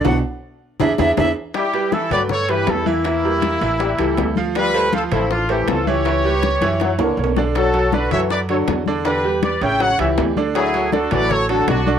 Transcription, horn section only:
1.56 E4 G4
1.93 E4 A4
2.13 B4 D5
2.32 A4 C#5
2.50 G4 B4
2.69 E4 A4
2.88 A#3 E4
4.57 F4 B4
4.95 F4 A4
5.13 C4 E4
5.31 D4 F4
5.51 E4 G4
5.69 F4 A4
5.88 G4 C#5
7.57 F#4 A4
7.94 F#4 B4
8.13 C#5 E5
8.31 B4 D5
8.50 A4 C#5
9.07 G4 B4
9.44 B4 D5
9.63 E5 G5
9.82 C#5 F#5
10.00 C#5 E5
10.56 E4 G#4
10.93 F#4 A4
11.13 B4 D5
11.31 A4 C#5
11.49 F#4 A4
11.68 D4 F#4

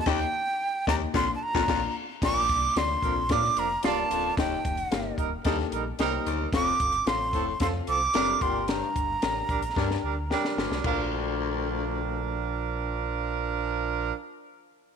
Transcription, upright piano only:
0.06 D#3 A#3 D#4 G4 D#5
0.87 A#3 D#4 G4 D#5
1.13 A#2 A#3 D4 F4 D5
1.55 A#3 D4 F4 D5
1.68 A#3 D4 F4 D5
2.23 A#2 A#3 D4 F4 D5
2.76 A#3 D4 F4 D5
3.29 A#3 D4 F4 D5
3.84 A#3 D4 F4 D5
4.38 D#3 A#3 D#4 G4 D#5
4.91 A#3 D#4 G4 A#4
5.46 A#3 D#4 G4 A4
5.99 A#3 D#4 G4 C5
6.53 C4 F4 A4 F5
7.06 C4 F4 A4 F5
7.60 C4 F4 A4 F5
8.14 C4 F4 A4 D5
8.42 G2 D4 G4 A#4 F#5
8.49 G5
9.22 D4 G4 A#4 A#5
9.76 D4 G4 A#4 G5
10.30 D4 G4 A#4 G5
10.82 A#1 D4 F4 A#4 F5

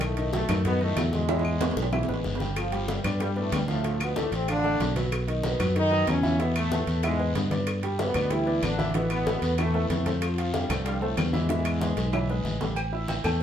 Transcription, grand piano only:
Already playing: D#3 D#4 D#5
0.17 D#3 D#4 D#5
0.33 F#3 F#4 A4
0.49 D#3 D#4 D#5
0.80 D#3 D#4 D#5
0.96 F#3 F#4 A4
1.29 E3 E4 E5
1.61 G#3 G#4 B4
1.92 E3 E4 E5
2.08 G#3 G#4 B4
2.40 G3 G4 G5
2.72 G3 G4 G5
3.04 B3 B4 D5
3.20 G3 G4 G5
3.36 B3 B4 D5
3.68 F3 F4 F5
3.84 F3 F4 F5
4.16 A3 A4 D5
4.48 F3 F4 F5
4.64 A3 A4 D5
4.95 F#3 F#4 B4
5.27 D#3 D#4 D#5
5.59 F#3 F#4 B4
5.75 D#3 D#4 D#5
5.91 F#3 F#4 B4
6.23 E3 E4 E5
6.39 E3 E4 E5
6.72 A3 A4 B4
7.04 E3 E4 E5
7.19 G#3 G#4 B4
7.51 B3 B4 D5
7.83 G3 G4 G5
8.15 B3 B4 D5
8.31 G3 G4 G5
8.46 B3 B4 D5
8.78 E3 E4 E5
8.95 E3 E4 E5
9.26 A3 A4 B4
9.58 E3 E4 E5
9.74 A3 A4 B4
10.06 A3 A4 C5
10.38 F3 F4 F5
10.70 A3 A4 C5
10.86 F3 F4 F5
11.02 A3 A4 C5
11.33 E3 E4 E5
11.50 E3 E4 E5
11.82 G#3 G#4 B4
12.14 E3 E4 E5
12.29 G#3 G#4 B4
12.61 G3 G4 A4
12.93 E4 E5 E6
13.24 A3 A4 A5

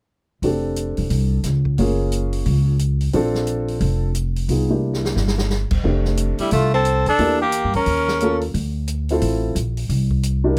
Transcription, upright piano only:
0.43 C4 D4 G4 A4
1.78 A#3 C#4 F4 G#4
3.13 C4 D4 F4 A4
4.49 B3 D#4 F4 G#4
4.69 A#3 D4 E4 G4
5.84 A3 C4 D4 G4
7.18 A#3 D4 E4 G4
8.21 A#3 C#4 F4 A4
9.10 C4 E4 F4 A4
10.44 D4 E4 G4 A#4

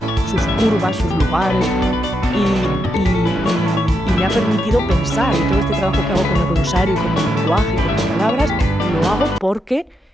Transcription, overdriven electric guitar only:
0.37 E3 G3 C#4 E4
0.58 E3 G3 C#4 E4
1.41 B2 F#3 B3 D4
1.61 B2 F#3 B3 D4
2.23 B2 F#3 B3 D4
2.43 B2 F#3 B3 D4
3.26 E3 G3 C#4 E4
3.47 E3 G3 C#4 E4
4.07 E3 G3 C#4 E4
4.29 E3 G3 C#4 E4
5.11 C#3 G#3 C#4 E4
5.32 C#3 G#3 C#4 E4
5.93 C#3 G#3 C#4 E4
6.14 C#3 G#3 C#4 E4
6.96 E3 G3 C#4 E4
7.16 E3 G3 C#4 E4
7.77 E3 G3 C#4 E4
7.98 E3 G3 C#4 E4
8.80 D3 G3 B3 D4
9.01 D3 G3 B3 D4

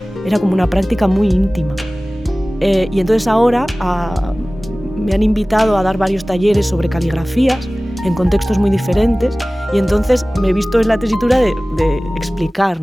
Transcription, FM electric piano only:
Already playing: A#2 G#3 C#4 D#4 C5
2.25 D#3 C#4 F4 G4
6.53 C3 C4 D#4 A#4
7.98 A#5
8.26 G#5
8.46 G5
8.94 F5
9.41 D#5
9.69 C5
9.89 C5
10.34 F3 D#4 G4 G#4

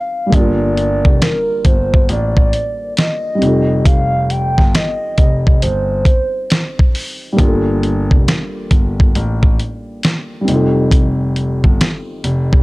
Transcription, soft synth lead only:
Already playing: F5
0.34 D5
1.22 A#4
1.66 C5
2.10 D5
2.98 D#5
3.86 F5
4.30 G5
4.74 D#5
5.62 C5

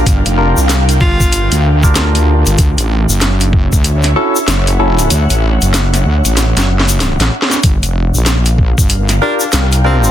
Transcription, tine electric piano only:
0.38 D4 F4 G4 A#4
1.83 D4 F4 G4 A#4
4.16 C#4 E4 F#4 A4
4.79 C#4 E4 F#4 A4
9.22 D4 F4 G4 A#4
9.84 D4 F4 G4 A#4

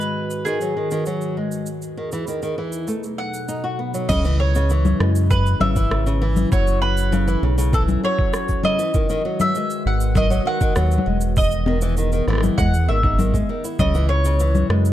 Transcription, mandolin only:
Already playing: B4
0.45 G#4
3.18 F#5
4.09 D#5
4.40 C#5
5.30 B4
5.61 E5
6.52 C#5
6.82 B4
7.74 A4
8.05 C#5
8.65 D#5
9.41 E5
9.87 F#5
10.17 D#5
10.47 F#5
11.38 D#5
12.58 F#5
12.89 E5
13.80 D#5
14.09 C#5

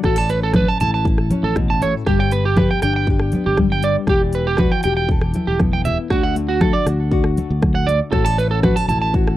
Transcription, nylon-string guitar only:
Already playing: A3
0.03 A2 F#4
0.16 A4
0.30 C#4
0.55 A4
0.81 E4
1.07 muted nylon-string guitar stroke
1.31 C#4
1.56 B2
1.82 A2
2.07 G2 G4
2.32 B3
2.59 G4
2.84 D4
3.10 G4
3.35 B3
3.59 G3
3.84 B3
4.09 E3 G4
4.36 E4
4.60 F#4
4.85 G4
5.11 A4
5.34 E4
5.60 B3
5.86 E4
6.12 D3 F#4
6.35 A3
6.61 F#4
6.87 D4
7.12 F#4
7.38 A3
7.88 A3
8.12 A2 F#4
8.26 A4
8.39 C#4
8.64 F#4
8.77 A4
8.90 E4
9.15 F#4

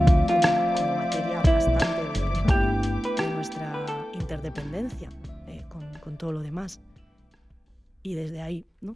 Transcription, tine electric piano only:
Already playing: F3 A3 C4 E5
2.45 A3 A#3
2.50 D4 E4
2.54 B3
4.55 G3 B3 C#4 D#4
4.65 E4
5.21 F3 A3
5.26 C4 E5
6.59 E3 G3 A3
6.65 B3 C4
6.73 D4

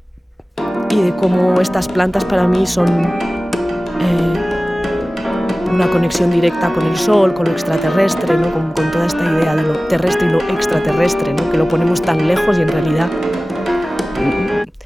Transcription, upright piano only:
0.57 G3 A#3 D4 F4
0.74 G3 A#3 D4 F4
0.90 G3 A#3 D4 F4
1.31 G3 B3 C#4 F#4
1.47 G3 B3 C#4 D#4
2.13 A#3 B3 D#4 F#4
2.38 A#3 B3 D#4 F#4
2.79 G#3 C4 D4 G4
3.03 G#3 C4 D4 G4
3.19 G3 A#3 D4 F4
3.52 G3 A#3 D4 F4
3.93 G3 A#3 D4 F4
4.34 G3 A#3 D4 F4
4.50 G#3 C4 C#4 E4
4.83 G#3 C4 C#4 E4
5.24 G3 A#3 C#4 E4
5.65 G3 A#3 C#4 E4
5.82 F#3 A#3 B3 C#4
6.14 F#3 A#3 B3 C#4
6.55 F#3 A#3 B3 C#4
6.96 F#3 A#3 B3 C#4
7.13 F3 G#3 C4 D4
7.45 F3 G#3 C4 D4
7.86 F3 A#3 B3 D#4
8.27 F3 A#3 B3 D#4
8.43 G3 A#3 D4 D#4
8.77 G3 A#3 D4 D#4
9.16 G3 A#3 D4 D#4
9.58 G3 A#3 D4 D#4
9.74 A#3 B3 D#4 F#4
10.06 A#3 B3 D#4 F#4
10.47 G#3 B3 D#4 F4
10.88 G#3 B3 D#4 F4
11.04 G3 A#3 D4 F4
11.37 G3 A#3 D4 F4
11.78 G3 A#3 D4 F4
12.18 G3 A#3 D4 F4
12.35 G#3 C4 C#4 F4
12.68 G#3 C4 C#4 F4
13.09 G3 C4 C#4 F4
13.50 G3 C4 C#4 F4
13.82 G3 A#3 C4 D#4
14.15 G3 A#3 C4 F4
14.48 G3 A#3 C4 D#4

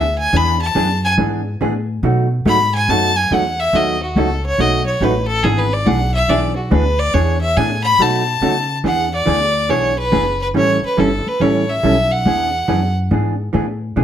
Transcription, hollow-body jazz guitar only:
0.33 E3 B3 D4 G#4
0.75 E3 B3 D4 G#4
1.18 E3 B3 D4 G#4
1.61 E3 B3 D4 G#4
2.03 B2 F#3 A3 D#4 F#4
2.46 B2 F#3 A3 D#4 F#4
2.89 B2 F#3 A3 D#4 F#4
3.32 B2 F#3 A3 D#4 F#4
3.73 B2 F#3 A3 D#4 F#4
4.17 B2 F#3 A3 D#4 F#4
4.59 B2 F#3 A3 D#4 F#4
5.01 B2 F#3 A3 D#4 F#4
5.44 E3 B3 D4 G#4
5.86 E3 B3 D4 G#4
6.29 E3 B3 D4 G#4
6.71 E3 B3 D4 G#4
7.14 E3 B3 D4 G#4
7.57 E3 B3 D4 G#4
8.00 B2 F#3 A3 D#4 F#4
8.42 B2 F#3 A3 D#4 F#4
8.84 E3 B3 D4 G#4
9.26 E3 B3 D4 G#4
9.69 E3 B3 D4 G#4
10.12 E3 B3 D4 G#4
10.54 E3 G3 C#4 E4 A4
10.97 E3 G3 C#4 E4 A4
11.40 E3 G3 C#4 E4 A4
11.83 E3 G3 C#4 E4 A4
12.26 E3 B3 D4 G#4
12.68 E3 B3 D4 G#4
13.11 E3 B3 D4 G#4
13.53 E3 B3 D4 G#4
13.96 E3 B3 D4 G#4

